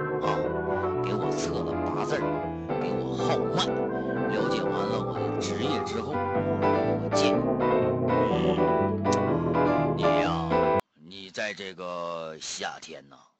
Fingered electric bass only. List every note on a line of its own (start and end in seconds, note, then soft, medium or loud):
0.00 0.19 D2 medium
0.24 0.42 D#2 medium
0.45 0.69 E2 medium
0.73 0.91 F#2 medium
0.94 1.18 B1 medium
1.23 1.40 D2 medium
1.44 1.67 E2 medium
1.71 1.89 F2 medium
1.92 2.16 D2 medium
2.19 2.38 D#2 medium
2.41 2.65 E2 medium
2.68 2.87 D2 medium
2.90 3.14 C2 medium
3.18 3.37 B1 medium
3.40 3.82 C2 medium
3.89 4.13 C2 medium
4.17 4.36 C#2 medium
4.39 4.62 D2 medium
4.67 4.85 C2 medium
4.88 5.12 B1 medium
5.16 5.39 A1 medium
5.37 5.79 G1 medium
5.86 6.09 F1 medium
6.13 6.32 F#1 medium
6.35 6.77 G1 loud
6.84 7.25 A1 loud
7.33 7.74 B1 loud
7.81 8.23 F#1 loud
8.30 8.72 E2 loud
8.79 9.28 G2 loud
9.27 9.69 E2 loud
9.76 10.18 D#2 loud
10.24 10.66 E2 loud
10.73 10.80 G2 loud